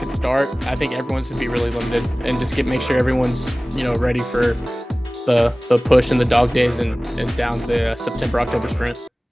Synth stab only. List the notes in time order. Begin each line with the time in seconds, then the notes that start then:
0.38 G3 E4 F#4 B4
0.85 G3 E4 F#4 A4
2.28 G3 E4 F#4 B4
2.76 G3 E4 F#4 B4
4.19 G3 E4 F#4 B4
4.66 G3 E4 F#4 A4
6.09 G3 E4 F#4 B4
8.00 G3 E4 F#4 B4
8.47 G3 E4 F#4 A4